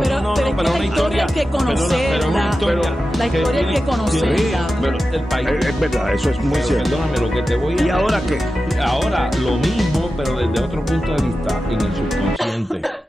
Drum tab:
HH |x-x-x-x-x-x-x-x-|x-x-x-x-x-x-x-x-|x-x-x-x-x-x-x-x-|x-x-x-x-x-x-x-x-|
SD |----o-------o---|----o----o--o---|----o-------o---|----o----o--o-oo|
T1 |----------------|----------------|----------------|-------------o--|
T2 |----------------|----------------|----------------|----------------|
BD |o-------o-------|o-------o-------|o-------o-------|o-------o-------|

HH |x-x-x-x-x-x-x-x-|
SD |----------------|
T1 |----------------|
T2 |o---o---o---o---|
BD |o---o---o---o---|